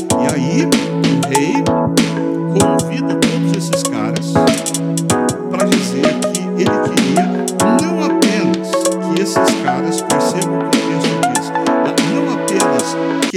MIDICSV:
0, 0, Header, 1, 6, 480
1, 0, Start_track
1, 0, Tempo, 625000
1, 81, Time_signature, 4, 2, 24, 8
1, 10217, End_track
2, 0, Start_track
2, 0, Title_t, "Synth pluck"
2, 0, Program_c, 0, 84
2, 948, Note_on_c, 0, 78, 89
2, 1023, Note_off_c, 0, 78, 0
2, 1038, Note_on_c, 0, 81, 89
2, 1133, Note_off_c, 0, 81, 0
2, 1190, Note_on_c, 0, 81, 73
2, 1249, Note_off_c, 0, 81, 0
2, 2866, Note_on_c, 0, 73, 89
2, 2927, Note_off_c, 0, 73, 0
2, 2958, Note_on_c, 0, 73, 79
2, 3053, Note_off_c, 0, 73, 0
2, 3440, Note_on_c, 0, 76, 87
2, 3558, Note_off_c, 0, 76, 0
2, 4309, Note_on_c, 0, 75, 90
2, 4435, Note_off_c, 0, 75, 0
2, 4646, Note_on_c, 0, 75, 91
2, 4737, Note_off_c, 0, 75, 0
2, 4792, Note_on_c, 0, 75, 74
2, 4850, Note_off_c, 0, 75, 0
2, 5507, Note_on_c, 0, 78, 93
2, 5900, Note_off_c, 0, 78, 0
2, 6709, Note_on_c, 0, 73, 91
2, 6768, Note_off_c, 0, 73, 0
2, 6803, Note_on_c, 0, 73, 76
2, 6896, Note_off_c, 0, 73, 0
2, 7281, Note_on_c, 0, 76, 89
2, 7398, Note_off_c, 0, 76, 0
2, 7431, Note_on_c, 0, 78, 92
2, 7556, Note_off_c, 0, 78, 0
2, 8624, Note_on_c, 0, 78, 92
2, 8701, Note_off_c, 0, 78, 0
2, 8724, Note_on_c, 0, 81, 90
2, 8816, Note_off_c, 0, 81, 0
2, 8873, Note_on_c, 0, 81, 78
2, 8930, Note_off_c, 0, 81, 0
2, 10217, End_track
3, 0, Start_track
3, 0, Title_t, "Clav"
3, 0, Program_c, 1, 7
3, 80, Note_on_c, 1, 59, 89
3, 80, Note_on_c, 1, 61, 82
3, 80, Note_on_c, 1, 64, 80
3, 80, Note_on_c, 1, 69, 97
3, 221, Note_off_c, 1, 64, 0
3, 222, Note_off_c, 1, 59, 0
3, 222, Note_off_c, 1, 61, 0
3, 222, Note_off_c, 1, 69, 0
3, 1280, Note_on_c, 1, 59, 86
3, 1280, Note_on_c, 1, 61, 77
3, 1280, Note_on_c, 1, 64, 78
3, 1280, Note_on_c, 1, 69, 89
3, 1421, Note_off_c, 1, 69, 0
3, 1422, Note_off_c, 1, 59, 0
3, 1422, Note_off_c, 1, 61, 0
3, 1422, Note_off_c, 1, 64, 0
3, 1998, Note_on_c, 1, 61, 81
3, 1998, Note_on_c, 1, 68, 97
3, 1999, Note_on_c, 1, 59, 92
3, 1999, Note_on_c, 1, 64, 82
3, 2141, Note_off_c, 1, 59, 0
3, 2141, Note_off_c, 1, 61, 0
3, 2141, Note_off_c, 1, 64, 0
3, 2141, Note_off_c, 1, 68, 0
3, 3343, Note_on_c, 1, 59, 84
3, 3343, Note_on_c, 1, 61, 77
3, 3343, Note_on_c, 1, 64, 78
3, 3344, Note_on_c, 1, 68, 93
3, 3436, Note_off_c, 1, 59, 0
3, 3436, Note_off_c, 1, 61, 0
3, 3436, Note_off_c, 1, 64, 0
3, 3436, Note_off_c, 1, 68, 0
3, 3916, Note_on_c, 1, 59, 92
3, 3916, Note_on_c, 1, 63, 81
3, 3916, Note_on_c, 1, 66, 82
3, 3916, Note_on_c, 1, 68, 98
3, 4060, Note_off_c, 1, 59, 0
3, 4060, Note_off_c, 1, 63, 0
3, 4060, Note_off_c, 1, 66, 0
3, 4060, Note_off_c, 1, 68, 0
3, 5116, Note_on_c, 1, 63, 78
3, 5117, Note_on_c, 1, 59, 85
3, 5117, Note_on_c, 1, 66, 76
3, 5117, Note_on_c, 1, 68, 92
3, 5260, Note_off_c, 1, 59, 0
3, 5260, Note_off_c, 1, 63, 0
3, 5260, Note_off_c, 1, 66, 0
3, 5260, Note_off_c, 1, 68, 0
3, 5837, Note_on_c, 1, 61, 90
3, 5837, Note_on_c, 1, 64, 84
3, 5839, Note_on_c, 1, 66, 84
3, 5839, Note_on_c, 1, 69, 100
3, 5980, Note_off_c, 1, 61, 0
3, 5980, Note_off_c, 1, 64, 0
3, 5981, Note_off_c, 1, 66, 0
3, 5981, Note_off_c, 1, 69, 0
3, 7186, Note_on_c, 1, 64, 79
3, 7186, Note_on_c, 1, 69, 96
3, 7187, Note_on_c, 1, 61, 87
3, 7187, Note_on_c, 1, 66, 78
3, 7277, Note_off_c, 1, 64, 0
3, 7277, Note_off_c, 1, 69, 0
3, 7278, Note_off_c, 1, 61, 0
3, 7278, Note_off_c, 1, 66, 0
3, 7758, Note_on_c, 1, 64, 86
3, 7759, Note_on_c, 1, 59, 93
3, 7759, Note_on_c, 1, 61, 84
3, 7760, Note_on_c, 1, 69, 103
3, 7901, Note_off_c, 1, 59, 0
3, 7901, Note_off_c, 1, 61, 0
3, 7901, Note_off_c, 1, 64, 0
3, 7902, Note_off_c, 1, 69, 0
3, 8960, Note_on_c, 1, 59, 89
3, 8960, Note_on_c, 1, 64, 80
3, 8960, Note_on_c, 1, 69, 93
3, 8961, Note_on_c, 1, 61, 79
3, 9101, Note_off_c, 1, 59, 0
3, 9101, Note_off_c, 1, 64, 0
3, 9102, Note_off_c, 1, 61, 0
3, 9102, Note_off_c, 1, 69, 0
3, 9680, Note_on_c, 1, 59, 93
3, 9680, Note_on_c, 1, 64, 83
3, 9680, Note_on_c, 1, 68, 103
3, 9681, Note_on_c, 1, 61, 85
3, 9822, Note_off_c, 1, 59, 0
3, 9822, Note_off_c, 1, 61, 0
3, 9822, Note_off_c, 1, 64, 0
3, 9822, Note_off_c, 1, 68, 0
3, 10217, End_track
4, 0, Start_track
4, 0, Title_t, "Analog synth pad"
4, 0, Program_c, 2, 89
4, 78, Note_on_c, 2, 61, 72
4, 78, Note_on_c, 2, 71, 86
4, 79, Note_on_c, 2, 69, 73
4, 81, Note_on_c, 2, 52, 77
4, 1980, Note_off_c, 2, 61, 0
4, 1981, Note_off_c, 2, 69, 0
4, 1992, Note_on_c, 2, 61, 73
4, 3889, Note_off_c, 2, 71, 0
4, 3890, Note_off_c, 2, 52, 0
4, 3898, Note_off_c, 2, 61, 0
4, 3919, Note_on_c, 2, 68, 88
4, 3921, Note_on_c, 2, 59, 74
4, 3922, Note_on_c, 2, 54, 79
4, 5821, Note_off_c, 2, 68, 0
4, 5822, Note_off_c, 2, 59, 0
4, 5838, Note_on_c, 2, 64, 72
4, 5839, Note_on_c, 2, 69, 87
4, 7731, Note_off_c, 2, 54, 0
4, 7741, Note_off_c, 2, 64, 0
4, 7760, Note_on_c, 2, 52, 79
4, 7760, Note_on_c, 2, 61, 73
4, 7762, Note_on_c, 2, 71, 89
4, 9649, Note_off_c, 2, 69, 0
4, 10217, Note_off_c, 2, 52, 0
4, 10217, Note_off_c, 2, 61, 0
4, 10217, Note_off_c, 2, 71, 0
4, 10217, End_track
5, 0, Start_track
5, 0, Title_t, "Riser"
5, 0, Program_c, 3, 103
5, 5838, Note_on_c, 3, 60, 79
5, 10217, Note_off_c, 3, 60, 0
5, 10217, End_track
6, 0, Start_track
6, 0, Title_t, "Drums"
6, 78, Note_on_c, 9, 42, 77
6, 79, Note_on_c, 9, 36, 116
6, 155, Note_off_c, 9, 42, 0
6, 156, Note_off_c, 9, 36, 0
6, 222, Note_on_c, 9, 42, 52
6, 299, Note_off_c, 9, 42, 0
6, 462, Note_on_c, 9, 37, 35
6, 539, Note_off_c, 9, 37, 0
6, 555, Note_on_c, 9, 38, 112
6, 555, Note_on_c, 9, 42, 77
6, 632, Note_off_c, 9, 38, 0
6, 632, Note_off_c, 9, 42, 0
6, 797, Note_on_c, 9, 38, 60
6, 874, Note_off_c, 9, 38, 0
6, 942, Note_on_c, 9, 42, 36
6, 944, Note_on_c, 9, 36, 100
6, 1019, Note_off_c, 9, 42, 0
6, 1021, Note_off_c, 9, 36, 0
6, 1036, Note_on_c, 9, 42, 79
6, 1113, Note_off_c, 9, 42, 0
6, 1278, Note_on_c, 9, 36, 105
6, 1355, Note_off_c, 9, 36, 0
6, 1516, Note_on_c, 9, 38, 122
6, 1516, Note_on_c, 9, 42, 81
6, 1593, Note_off_c, 9, 38, 0
6, 1593, Note_off_c, 9, 42, 0
6, 1664, Note_on_c, 9, 37, 39
6, 1741, Note_off_c, 9, 37, 0
6, 1997, Note_on_c, 9, 42, 78
6, 1999, Note_on_c, 9, 36, 119
6, 2074, Note_off_c, 9, 42, 0
6, 2076, Note_off_c, 9, 36, 0
6, 2144, Note_on_c, 9, 42, 52
6, 2221, Note_off_c, 9, 42, 0
6, 2382, Note_on_c, 9, 37, 34
6, 2459, Note_off_c, 9, 37, 0
6, 2476, Note_on_c, 9, 38, 116
6, 2476, Note_on_c, 9, 42, 75
6, 2553, Note_off_c, 9, 38, 0
6, 2553, Note_off_c, 9, 42, 0
6, 2719, Note_on_c, 9, 36, 62
6, 2796, Note_off_c, 9, 36, 0
6, 2862, Note_on_c, 9, 42, 36
6, 2865, Note_on_c, 9, 36, 102
6, 2939, Note_off_c, 9, 42, 0
6, 2942, Note_off_c, 9, 36, 0
6, 2955, Note_on_c, 9, 42, 79
6, 3032, Note_off_c, 9, 42, 0
6, 3198, Note_on_c, 9, 36, 108
6, 3275, Note_off_c, 9, 36, 0
6, 3435, Note_on_c, 9, 38, 124
6, 3435, Note_on_c, 9, 42, 35
6, 3484, Note_off_c, 9, 42, 0
6, 3484, Note_on_c, 9, 42, 42
6, 3512, Note_off_c, 9, 38, 0
6, 3514, Note_off_c, 9, 42, 0
6, 3514, Note_on_c, 9, 42, 48
6, 3580, Note_off_c, 9, 42, 0
6, 3580, Note_on_c, 9, 42, 56
6, 3593, Note_off_c, 9, 42, 0
6, 3593, Note_on_c, 9, 42, 63
6, 3643, Note_off_c, 9, 42, 0
6, 3643, Note_on_c, 9, 42, 71
6, 3720, Note_off_c, 9, 42, 0
6, 3821, Note_on_c, 9, 42, 52
6, 3897, Note_off_c, 9, 42, 0
6, 3914, Note_on_c, 9, 42, 78
6, 3917, Note_on_c, 9, 36, 118
6, 3991, Note_off_c, 9, 42, 0
6, 3994, Note_off_c, 9, 36, 0
6, 4060, Note_on_c, 9, 42, 50
6, 4137, Note_off_c, 9, 42, 0
6, 4300, Note_on_c, 9, 37, 35
6, 4300, Note_on_c, 9, 42, 35
6, 4377, Note_off_c, 9, 37, 0
6, 4377, Note_off_c, 9, 42, 0
6, 4394, Note_on_c, 9, 38, 115
6, 4394, Note_on_c, 9, 42, 74
6, 4471, Note_off_c, 9, 38, 0
6, 4471, Note_off_c, 9, 42, 0
6, 4634, Note_on_c, 9, 38, 62
6, 4711, Note_off_c, 9, 38, 0
6, 4779, Note_on_c, 9, 42, 35
6, 4783, Note_on_c, 9, 36, 101
6, 4855, Note_off_c, 9, 42, 0
6, 4860, Note_off_c, 9, 36, 0
6, 4875, Note_on_c, 9, 42, 75
6, 4952, Note_off_c, 9, 42, 0
6, 5117, Note_on_c, 9, 36, 112
6, 5194, Note_off_c, 9, 36, 0
6, 5263, Note_on_c, 9, 37, 35
6, 5340, Note_off_c, 9, 37, 0
6, 5355, Note_on_c, 9, 38, 120
6, 5355, Note_on_c, 9, 42, 77
6, 5432, Note_off_c, 9, 38, 0
6, 5432, Note_off_c, 9, 42, 0
6, 5500, Note_on_c, 9, 37, 17
6, 5500, Note_on_c, 9, 42, 37
6, 5512, Note_off_c, 9, 37, 0
6, 5512, Note_on_c, 9, 37, 20
6, 5563, Note_off_c, 9, 37, 0
6, 5563, Note_on_c, 9, 37, 23
6, 5577, Note_off_c, 9, 42, 0
6, 5640, Note_off_c, 9, 37, 0
6, 5643, Note_on_c, 9, 37, 29
6, 5677, Note_off_c, 9, 37, 0
6, 5677, Note_on_c, 9, 37, 31
6, 5743, Note_on_c, 9, 42, 50
6, 5753, Note_off_c, 9, 37, 0
6, 5819, Note_off_c, 9, 42, 0
6, 5834, Note_on_c, 9, 42, 78
6, 5838, Note_on_c, 9, 36, 116
6, 5911, Note_off_c, 9, 42, 0
6, 5915, Note_off_c, 9, 36, 0
6, 5981, Note_on_c, 9, 42, 50
6, 6057, Note_off_c, 9, 42, 0
6, 6221, Note_on_c, 9, 37, 35
6, 6298, Note_off_c, 9, 37, 0
6, 6315, Note_on_c, 9, 38, 115
6, 6315, Note_on_c, 9, 42, 69
6, 6392, Note_off_c, 9, 38, 0
6, 6392, Note_off_c, 9, 42, 0
6, 6559, Note_on_c, 9, 36, 60
6, 6635, Note_off_c, 9, 36, 0
6, 6704, Note_on_c, 9, 42, 16
6, 6705, Note_on_c, 9, 36, 102
6, 6766, Note_off_c, 9, 42, 0
6, 6766, Note_on_c, 9, 42, 21
6, 6782, Note_off_c, 9, 36, 0
6, 6797, Note_off_c, 9, 42, 0
6, 6797, Note_on_c, 9, 42, 73
6, 6847, Note_off_c, 9, 42, 0
6, 6847, Note_on_c, 9, 42, 27
6, 6924, Note_off_c, 9, 42, 0
6, 7039, Note_on_c, 9, 36, 108
6, 7116, Note_off_c, 9, 36, 0
6, 7278, Note_on_c, 9, 38, 115
6, 7278, Note_on_c, 9, 42, 75
6, 7355, Note_off_c, 9, 38, 0
6, 7355, Note_off_c, 9, 42, 0
6, 7665, Note_on_c, 9, 42, 48
6, 7742, Note_off_c, 9, 42, 0
6, 7757, Note_on_c, 9, 42, 74
6, 7759, Note_on_c, 9, 36, 116
6, 7834, Note_off_c, 9, 42, 0
6, 7836, Note_off_c, 9, 36, 0
6, 7999, Note_on_c, 9, 42, 49
6, 8076, Note_off_c, 9, 42, 0
6, 8145, Note_on_c, 9, 37, 37
6, 8222, Note_off_c, 9, 37, 0
6, 8239, Note_on_c, 9, 38, 108
6, 8239, Note_on_c, 9, 42, 71
6, 8316, Note_off_c, 9, 38, 0
6, 8316, Note_off_c, 9, 42, 0
6, 8478, Note_on_c, 9, 38, 59
6, 8555, Note_off_c, 9, 38, 0
6, 8624, Note_on_c, 9, 42, 35
6, 8625, Note_on_c, 9, 36, 98
6, 8701, Note_off_c, 9, 42, 0
6, 8702, Note_off_c, 9, 36, 0
6, 8718, Note_on_c, 9, 42, 74
6, 8795, Note_off_c, 9, 42, 0
6, 8959, Note_on_c, 9, 36, 103
6, 9036, Note_off_c, 9, 36, 0
6, 9105, Note_on_c, 9, 37, 38
6, 9181, Note_off_c, 9, 37, 0
6, 9198, Note_on_c, 9, 38, 115
6, 9198, Note_on_c, 9, 42, 76
6, 9275, Note_off_c, 9, 38, 0
6, 9275, Note_off_c, 9, 42, 0
6, 9585, Note_on_c, 9, 42, 50
6, 9662, Note_off_c, 9, 42, 0
6, 9678, Note_on_c, 9, 42, 81
6, 9679, Note_on_c, 9, 36, 113
6, 9754, Note_off_c, 9, 42, 0
6, 9756, Note_off_c, 9, 36, 0
6, 9825, Note_on_c, 9, 42, 52
6, 9902, Note_off_c, 9, 42, 0
6, 10065, Note_on_c, 9, 37, 38
6, 10142, Note_off_c, 9, 37, 0
6, 10156, Note_on_c, 9, 38, 110
6, 10156, Note_on_c, 9, 42, 73
6, 10217, Note_off_c, 9, 38, 0
6, 10217, Note_off_c, 9, 42, 0
6, 10217, End_track
0, 0, End_of_file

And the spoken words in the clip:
E aí, o rei convida todos esses caras para dizer que ele queria não apenas que esses caras percebam o que o texto diz, ah, não apenas que